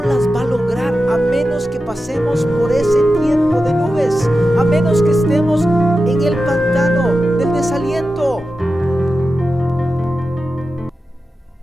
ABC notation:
X:1
M:3/4
L:1/16
Q:1/4=85
K:B
V:1 name="Alto flute"
G2 A2 B6 z2 | [K:Bbmix] B4 A2 E2 F2 G2 | B4 A2 E2 F2 A2 | c4 B2 F2 G2 z2 |
G4 F6 z2 |]
V:2 name="Harp"
[B,,,B,,F,B,DF] F, G, B, D F G F G F D B, | [K:Bbmix] [B,,,B,,] E, A, C F E F C B,, E, A, C | [B,,,B,,] F, A, _D E D A, F, A, D E D | [B,,,B,,] F, A, C E F E C E F E C |
[F,,,F,,] C, G, =A, C E C A, C E C A, |]